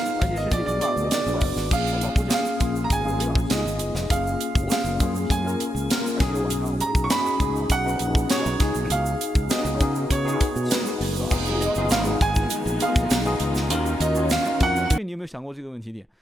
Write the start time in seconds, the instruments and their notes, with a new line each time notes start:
Already playing: tine electric piano B3 D#4 F4 G#4 A#4, grand piano F5
0.05 shaker
0.22 fingered electric bass G#1, kick, closed hi-hat
0.36 grand piano D#5, shaker
0.51 fingered electric bass A#1, tine electric piano B3 D4 F#4 G#4, grand piano D5, kick, closed hi-hat, shaker
0.66 fingered electric bass B1, grand piano D5, shaker
0.81 tine electric piano B3 D4 F#4 G#4, grand piano D5, closed hi-hat, shaker
0.97 fingered electric bass D2, shaker
1.04 grand piano D#5
1.11 grand piano D5, snare, closed hi-hat, shaker
1.26 fingered electric bass A#1, tine electric piano B3 D4 F#4 B4, shaker
1.41 fingered electric bass F#1, kick, open hi-hat
1.56 fingered electric bass G#1, snare, shaker
1.70 fingered electric bass A#1, tine electric piano A#3 C#4 F4 G#4, grand piano F5, kick, crash, shaker
1.87 shaker
2.01 closed hi-hat
2.16 fingered electric bass B1, kick, shaker
2.29 tine electric piano A#3 C#4 F4 G#4, snare, closed hi-hat, shaker
2.33 grand piano F5
2.45 shaker
2.59 fingered electric bass A#1, tine electric piano A#3 C#4 F4 G#4, kick, closed hi-hat, shaker
2.76 shaker
2.84 grand piano A#5
2.90 fingered electric bass G#1, grand piano G#5, kick, closed hi-hat, shaker
3.04 tine electric piano A#3 C#4 F4 G#4, shaker
3.20 fingered electric bass A#1, closed hi-hat, shaker
3.35 kick, shaker
3.49 fingered electric bass C#2, tine electric piano B3 D#4 F4 G#4, grand piano D#5, snare, closed hi-hat, shaker
3.66 fingered electric bass G#1, shaker
3.79 fingered electric bass F#1, closed hi-hat
3.95 fingered electric bass F1, snare, shaker
4.09 fingered electric bass F#1, tine electric piano A#3 C#4 F4 G#4, grand piano F5, kick, closed hi-hat, shaker
4.27 shaker
4.41 closed hi-hat
4.55 fingered electric bass F#1, kick, shaker
4.70 tine electric piano A#3 C#4 F4 G#4, grand piano F5, snare, closed hi-hat, shaker
4.84 fingered electric bass F#1, shaker
5.00 fingered electric bass F#2, tine electric piano A#3 C#4 F4 G#4, kick, closed hi-hat, shaker
5.15 shaker
5.30 fingered electric bass F#2, grand piano G#5, kick, closed hi-hat, shaker
5.45 tine electric piano A#3 C#4 F4 A#4, shaker
5.60 closed hi-hat, shaker
5.75 fingered electric bass C#2, shaker
5.90 tine electric piano A#3 C#4 F4 A#4, snare, closed hi-hat, shaker
6.06 shaker
6.20 fingered electric bass B1, tine electric piano C#4 D#4 F#4 G#4, kick, snare, closed hi-hat
6.35 shaker
6.50 closed hi-hat, shaker
6.65 shaker
6.80 grand piano A#5, closed hi-hat
6.95 fingered electric bass B1, kick, shaker
7.04 grand piano C#6
7.10 tine electric piano C#4 D#4 F#4 G#4, grand piano B5, snare, closed hi-hat, shaker
7.26 shaker
7.40 fingered electric bass C#2, tine electric piano C#4 D#4 F#4 G#4, kick, closed hi-hat, shaker
7.56 shaker
7.70 fingered electric bass B1, grand piano F#5, kick, closed hi-hat, shaker
7.85 tine electric piano C#4 D#4 F#4 B4, shaker
7.99 fingered electric bass A#1, closed hi-hat, shaker
8.15 kick, shaker
8.30 tine electric piano C#4 D#4 F#4 G#4, grand piano C#5, snare, closed hi-hat, shaker
8.46 fingered electric bass B1, shaker
8.59 fingered electric bass C#2, tine electric piano B3 D#4 F4 G#4, kick, snare, closed hi-hat
8.67 tine electric piano F#4
8.75 fingered electric bass B1, shaker
8.90 fingered electric bass C#2, grand piano F5, closed hi-hat, shaker
9.06 shaker
9.21 closed hi-hat
9.35 fingered electric bass C#2, kick, shaker
9.49 tine electric piano B3 D#4 F#4 G#4, grand piano D#5, snare, closed hi-hat, shaker
9.65 fingered electric bass C#2, shaker
9.80 fingered electric bass C#3, tine electric piano B3 D#4 F#4 G#4, kick, closed hi-hat, shaker
9.95 shaker
10.10 fingered electric bass C#3, grand piano C#5, kick, closed hi-hat, shaker
10.24 tine electric piano B3 D#4 F#4 G#4, shaker
10.41 kick, closed hi-hat, shaker
10.56 fingered electric bass B2, shaker
10.70 tine electric piano B3 D#4 F#4 B4, snare, closed hi-hat, shaker
10.86 shaker
11.01 fingered electric bass F#1, open hi-hat
11.16 shaker
11.30 fingered electric bass F1, string section D#3 G#3 B3 D#4, tine electric piano B3 D#4 F4 G#4, kick, crash, shaker
11.45 shaker
11.61 grand piano D#5, closed hi-hat, shaker
11.75 fingered electric bass F#1, tine electric piano B3 D#4 F4 G#4, shaker
11.89 fingered electric bass G#1, grand piano F5, snare, closed hi-hat, shaker
12.04 tine electric piano B3 D#4 F4 G#4, shaker
12.21 fingered electric bass G#1, grand piano G#5, kick, closed hi-hat
12.35 kick, shaker
12.50 closed hi-hat, shaker
12.66 fingered electric bass A#1, shaker
12.80 tine electric piano B3 D#4 F4 G#4, grand piano F5, closed hi-hat, shaker
12.96 fingered electric bass A#1, kick, shaker
13.10 fingered electric bass B1, snare, closed hi-hat, shaker
13.25 tine electric piano B3 D#4 F4 G#4, shaker
13.40 fingered electric bass C#2, closed hi-hat
13.55 snare, shaker
13.70 fingered electric bass D#2, tine electric piano C#4 F4 F#4 A#4, string section C#4 F#4, closed hi-hat, shaker
13.86 shaker
14.00 fingered electric bass D#2, grand piano D#5, closed hi-hat, shaker
14.15 tine electric piano C#4 F4 F#4 C#5, shaker
14.29 grand piano F5, snare, closed hi-hat, shaker
14.45 tine electric piano C#4 D#4 F#4 A#4, shaker
14.60 fingered electric bass F2, grand piano F#5, kick, closed hi-hat
14.76 shaker
14.90 fingered electric bass D#3, kick, closed hi-hat, shaker